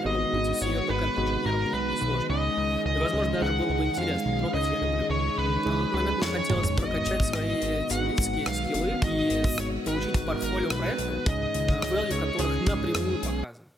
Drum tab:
HH |----------------|----------------|----------------|x-x-x-x-x-x-x-x-|
SD |----------------|----------------|------------o---|----r-------r---|
T2 |----------------|----------------|--------------o-|----------------|
FT |----------------|----------------|---------------o|----------------|
BD |----------------|----------------|----------------|o--o------o-----|

HH |x-x-x-x-x-x-x-x-|x-x-x-x-x-x-x-x-|
SD |----r-------r---|----r-------r---|
T2 |----------------|----------------|
FT |----------------|----------------|
BD |o--o----o-------|o--o------o-----|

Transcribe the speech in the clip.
я могу быть сеньор бэкэнд инженером, мне это не сложно. И, возможно, даже было бы интересно. Прогать я люблю. Но на тот момент мне хотелось прокачать свои темлицкие скиллы и получить в портфолио проекты, э, value которых напрямую показан.